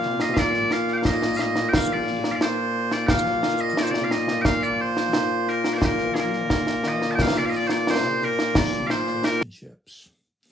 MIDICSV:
0, 0, Header, 1, 3, 480
1, 0, Start_track
1, 0, Key_signature, -2, "major"
1, 0, Tempo, 681818
1, 260, Time_signature, 2, 2, 24, 8
1, 6638, End_track
2, 0, Start_track
2, 0, Title_t, "Bagpipes"
2, 0, Program_c, 0, 109
2, 0, Note_on_c, 0, 46, 89
2, 0, Note_on_c, 0, 58, 89
2, 0, Note_on_c, 0, 65, 89
2, 0, Note_on_c, 0, 77, 91
2, 153, Note_off_c, 0, 77, 0
2, 153, Note_on_c, 0, 75, 90
2, 241, Note_off_c, 0, 75, 0
2, 241, Note_on_c, 0, 77, 94
2, 272, Note_off_c, 0, 77, 0
2, 272, Note_on_c, 0, 74, 94
2, 509, Note_off_c, 0, 74, 0
2, 509, Note_on_c, 0, 77, 94
2, 655, Note_off_c, 0, 77, 0
2, 655, Note_on_c, 0, 79, 65
2, 686, Note_off_c, 0, 79, 0
2, 686, Note_on_c, 0, 77, 65
2, 748, Note_off_c, 0, 77, 0
2, 748, Note_on_c, 0, 75, 96
2, 964, Note_off_c, 0, 75, 0
2, 964, Note_on_c, 0, 77, 82
2, 993, Note_off_c, 0, 77, 0
2, 993, Note_on_c, 0, 75, 82
2, 1188, Note_off_c, 0, 75, 0
2, 1188, Note_on_c, 0, 79, 75
2, 1232, Note_off_c, 0, 79, 0
2, 1232, Note_on_c, 0, 77, 97
2, 1358, Note_off_c, 0, 77, 0
2, 1358, Note_on_c, 0, 74, 86
2, 1629, Note_off_c, 0, 74, 0
2, 1629, Note_on_c, 0, 77, 62
2, 1658, Note_off_c, 0, 77, 0
2, 1658, Note_on_c, 0, 74, 62
2, 1706, Note_off_c, 0, 74, 0
2, 1706, Note_on_c, 0, 72, 85
2, 2062, Note_off_c, 0, 72, 0
2, 2062, Note_on_c, 0, 74, 80
2, 2159, Note_off_c, 0, 74, 0
2, 2159, Note_on_c, 0, 79, 97
2, 2183, Note_off_c, 0, 79, 0
2, 2183, Note_on_c, 0, 77, 97
2, 2541, Note_off_c, 0, 77, 0
2, 2541, Note_on_c, 0, 75, 82
2, 2663, Note_off_c, 0, 75, 0
2, 2663, Note_on_c, 0, 74, 85
2, 2697, Note_off_c, 0, 74, 0
2, 2697, Note_on_c, 0, 72, 75
2, 2752, Note_off_c, 0, 72, 0
2, 2752, Note_on_c, 0, 74, 86
2, 2843, Note_off_c, 0, 74, 0
2, 2843, Note_on_c, 0, 77, 66
2, 2899, Note_off_c, 0, 77, 0
2, 2899, Note_on_c, 0, 75, 80
2, 3107, Note_off_c, 0, 75, 0
2, 3107, Note_on_c, 0, 79, 99
2, 3134, Note_off_c, 0, 79, 0
2, 3134, Note_on_c, 0, 77, 99
2, 3258, Note_off_c, 0, 77, 0
2, 3258, Note_on_c, 0, 74, 78
2, 3386, Note_off_c, 0, 74, 0
2, 3386, Note_on_c, 0, 72, 93
2, 3864, Note_off_c, 0, 72, 0
2, 3864, Note_on_c, 0, 70, 70
2, 4037, Note_off_c, 0, 70, 0
2, 4037, Note_on_c, 0, 74, 53
2, 4067, Note_off_c, 0, 74, 0
2, 4067, Note_on_c, 0, 72, 53
2, 4120, Note_off_c, 0, 72, 0
2, 4120, Note_on_c, 0, 70, 78
2, 4323, Note_off_c, 0, 70, 0
2, 4323, Note_on_c, 0, 68, 49
2, 4363, Note_off_c, 0, 68, 0
2, 4363, Note_on_c, 0, 70, 77
2, 4844, Note_off_c, 0, 70, 0
2, 4844, Note_on_c, 0, 75, 89
2, 5005, Note_off_c, 0, 75, 0
2, 5005, Note_on_c, 0, 81, 78
2, 5034, Note_off_c, 0, 81, 0
2, 5034, Note_on_c, 0, 79, 78
2, 5081, Note_off_c, 0, 79, 0
2, 5081, Note_on_c, 0, 77, 111
2, 5194, Note_off_c, 0, 77, 0
2, 5194, Note_on_c, 0, 74, 90
2, 5248, Note_off_c, 0, 74, 0
2, 5248, Note_on_c, 0, 77, 63
2, 5279, Note_off_c, 0, 77, 0
2, 5279, Note_on_c, 0, 75, 63
2, 5323, Note_off_c, 0, 75, 0
2, 5323, Note_on_c, 0, 74, 102
2, 5400, Note_off_c, 0, 74, 0
2, 5400, Note_on_c, 0, 72, 69
2, 5431, Note_off_c, 0, 72, 0
2, 5431, Note_on_c, 0, 74, 94
2, 5563, Note_off_c, 0, 74, 0
2, 5563, Note_on_c, 0, 72, 93
2, 5803, Note_off_c, 0, 72, 0
2, 5803, Note_on_c, 0, 70, 86
2, 6036, Note_off_c, 0, 70, 0
2, 6036, Note_on_c, 0, 74, 95
2, 6243, Note_off_c, 0, 74, 0
2, 6243, Note_on_c, 0, 77, 93
2, 6268, Note_off_c, 0, 77, 0
2, 6268, Note_on_c, 0, 72, 93
2, 6510, Note_off_c, 0, 72, 0
2, 6510, Note_on_c, 0, 70, 86
2, 6638, Note_off_c, 0, 46, 0
2, 6638, Note_off_c, 0, 58, 0
2, 6638, Note_off_c, 0, 65, 0
2, 6638, Note_off_c, 0, 70, 0
2, 6638, End_track
3, 0, Start_track
3, 0, Title_t, "Drums"
3, 21, Note_on_c, 9, 38, 27
3, 91, Note_off_c, 9, 38, 0
3, 139, Note_on_c, 9, 38, 72
3, 209, Note_off_c, 9, 38, 0
3, 258, Note_on_c, 9, 35, 57
3, 258, Note_on_c, 9, 38, 88
3, 328, Note_off_c, 9, 35, 0
3, 328, Note_off_c, 9, 38, 0
3, 380, Note_on_c, 9, 38, 27
3, 450, Note_off_c, 9, 38, 0
3, 500, Note_on_c, 9, 38, 67
3, 570, Note_off_c, 9, 38, 0
3, 621, Note_on_c, 9, 38, 25
3, 692, Note_off_c, 9, 38, 0
3, 740, Note_on_c, 9, 35, 51
3, 740, Note_on_c, 9, 38, 86
3, 810, Note_off_c, 9, 35, 0
3, 810, Note_off_c, 9, 38, 0
3, 862, Note_on_c, 9, 38, 69
3, 932, Note_off_c, 9, 38, 0
3, 980, Note_on_c, 9, 38, 69
3, 1050, Note_off_c, 9, 38, 0
3, 1095, Note_on_c, 9, 38, 69
3, 1166, Note_off_c, 9, 38, 0
3, 1221, Note_on_c, 9, 35, 64
3, 1221, Note_on_c, 9, 38, 106
3, 1292, Note_off_c, 9, 35, 0
3, 1292, Note_off_c, 9, 38, 0
3, 1459, Note_on_c, 9, 38, 29
3, 1529, Note_off_c, 9, 38, 0
3, 1578, Note_on_c, 9, 38, 72
3, 1648, Note_off_c, 9, 38, 0
3, 1697, Note_on_c, 9, 38, 92
3, 1767, Note_off_c, 9, 38, 0
3, 2052, Note_on_c, 9, 38, 71
3, 2123, Note_off_c, 9, 38, 0
3, 2171, Note_on_c, 9, 35, 62
3, 2171, Note_on_c, 9, 38, 99
3, 2242, Note_off_c, 9, 35, 0
3, 2242, Note_off_c, 9, 38, 0
3, 2294, Note_on_c, 9, 38, 27
3, 2364, Note_off_c, 9, 38, 0
3, 2415, Note_on_c, 9, 38, 75
3, 2486, Note_off_c, 9, 38, 0
3, 2657, Note_on_c, 9, 38, 89
3, 2727, Note_off_c, 9, 38, 0
3, 2775, Note_on_c, 9, 38, 67
3, 2845, Note_off_c, 9, 38, 0
3, 2895, Note_on_c, 9, 38, 74
3, 2965, Note_off_c, 9, 38, 0
3, 3014, Note_on_c, 9, 38, 65
3, 3084, Note_off_c, 9, 38, 0
3, 3132, Note_on_c, 9, 35, 56
3, 3132, Note_on_c, 9, 38, 96
3, 3203, Note_off_c, 9, 35, 0
3, 3203, Note_off_c, 9, 38, 0
3, 3497, Note_on_c, 9, 38, 66
3, 3567, Note_off_c, 9, 38, 0
3, 3614, Note_on_c, 9, 38, 88
3, 3684, Note_off_c, 9, 38, 0
3, 3855, Note_on_c, 9, 38, 27
3, 3926, Note_off_c, 9, 38, 0
3, 3974, Note_on_c, 9, 38, 72
3, 4045, Note_off_c, 9, 38, 0
3, 4095, Note_on_c, 9, 35, 64
3, 4095, Note_on_c, 9, 38, 97
3, 4165, Note_off_c, 9, 35, 0
3, 4165, Note_off_c, 9, 38, 0
3, 4213, Note_on_c, 9, 38, 28
3, 4283, Note_off_c, 9, 38, 0
3, 4333, Note_on_c, 9, 38, 71
3, 4404, Note_off_c, 9, 38, 0
3, 4458, Note_on_c, 9, 38, 24
3, 4528, Note_off_c, 9, 38, 0
3, 4577, Note_on_c, 9, 35, 50
3, 4577, Note_on_c, 9, 38, 88
3, 4647, Note_off_c, 9, 35, 0
3, 4647, Note_off_c, 9, 38, 0
3, 4695, Note_on_c, 9, 38, 66
3, 4766, Note_off_c, 9, 38, 0
3, 4813, Note_on_c, 9, 38, 65
3, 4884, Note_off_c, 9, 38, 0
3, 4941, Note_on_c, 9, 38, 59
3, 5011, Note_off_c, 9, 38, 0
3, 5059, Note_on_c, 9, 35, 61
3, 5059, Note_on_c, 9, 38, 110
3, 5130, Note_off_c, 9, 35, 0
3, 5130, Note_off_c, 9, 38, 0
3, 5301, Note_on_c, 9, 38, 29
3, 5371, Note_off_c, 9, 38, 0
3, 5417, Note_on_c, 9, 38, 76
3, 5487, Note_off_c, 9, 38, 0
3, 5542, Note_on_c, 9, 38, 96
3, 5613, Note_off_c, 9, 38, 0
3, 5784, Note_on_c, 9, 38, 30
3, 5854, Note_off_c, 9, 38, 0
3, 5905, Note_on_c, 9, 38, 78
3, 5976, Note_off_c, 9, 38, 0
3, 6021, Note_on_c, 9, 35, 67
3, 6021, Note_on_c, 9, 38, 114
3, 6091, Note_off_c, 9, 35, 0
3, 6091, Note_off_c, 9, 38, 0
3, 6144, Note_on_c, 9, 38, 30
3, 6214, Note_off_c, 9, 38, 0
3, 6266, Note_on_c, 9, 38, 79
3, 6336, Note_off_c, 9, 38, 0
3, 6384, Note_on_c, 9, 38, 28
3, 6454, Note_off_c, 9, 38, 0
3, 6506, Note_on_c, 9, 38, 89
3, 6577, Note_off_c, 9, 38, 0
3, 6638, End_track
0, 0, End_of_file